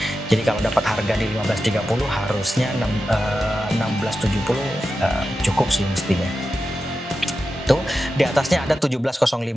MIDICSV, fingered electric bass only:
0, 0, Header, 1, 2, 480
1, 0, Start_track
1, 0, Tempo, 567108
1, 1694, Time_signature, 4, 2, 24, 8
1, 7441, End_track
2, 0, Start_track
2, 0, Title_t, "Fingered electric bass"
2, 0, Program_c, 0, 33
2, 0, Note_on_c, 0, 31, 89
2, 130, Note_off_c, 0, 31, 0
2, 256, Note_on_c, 0, 31, 89
2, 432, Note_off_c, 0, 31, 0
2, 492, Note_on_c, 0, 29, 87
2, 669, Note_off_c, 0, 29, 0
2, 740, Note_on_c, 0, 29, 91
2, 1090, Note_off_c, 0, 29, 0
2, 1209, Note_on_c, 0, 29, 98
2, 1387, Note_off_c, 0, 29, 0
2, 1453, Note_on_c, 0, 29, 89
2, 1629, Note_off_c, 0, 29, 0
2, 1690, Note_on_c, 0, 31, 92
2, 2042, Note_off_c, 0, 31, 0
2, 2177, Note_on_c, 0, 31, 88
2, 2352, Note_off_c, 0, 31, 0
2, 2409, Note_on_c, 0, 31, 88
2, 2586, Note_off_c, 0, 31, 0
2, 2649, Note_on_c, 0, 31, 93
2, 3002, Note_off_c, 0, 31, 0
2, 3137, Note_on_c, 0, 31, 97
2, 3311, Note_off_c, 0, 31, 0
2, 3380, Note_on_c, 0, 31, 90
2, 3553, Note_off_c, 0, 31, 0
2, 3613, Note_on_c, 0, 36, 102
2, 3963, Note_off_c, 0, 36, 0
2, 4099, Note_on_c, 0, 36, 93
2, 4272, Note_off_c, 0, 36, 0
2, 4327, Note_on_c, 0, 36, 90
2, 4505, Note_off_c, 0, 36, 0
2, 4571, Note_on_c, 0, 36, 94
2, 4923, Note_off_c, 0, 36, 0
2, 5050, Note_on_c, 0, 36, 94
2, 5227, Note_off_c, 0, 36, 0
2, 5287, Note_on_c, 0, 36, 91
2, 5464, Note_off_c, 0, 36, 0
2, 5531, Note_on_c, 0, 29, 101
2, 5883, Note_off_c, 0, 29, 0
2, 6024, Note_on_c, 0, 29, 92
2, 6196, Note_off_c, 0, 29, 0
2, 6248, Note_on_c, 0, 29, 90
2, 6426, Note_off_c, 0, 29, 0
2, 6493, Note_on_c, 0, 29, 92
2, 6846, Note_off_c, 0, 29, 0
2, 6968, Note_on_c, 0, 29, 93
2, 7146, Note_off_c, 0, 29, 0
2, 7211, Note_on_c, 0, 29, 88
2, 7389, Note_off_c, 0, 29, 0
2, 7441, End_track
0, 0, End_of_file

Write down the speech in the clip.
Jadi kalau dapat harga di 15.30 harusnya 6, uh, 16.70 uh, cukup sih mestinya. Itu di atasnya ada 17.05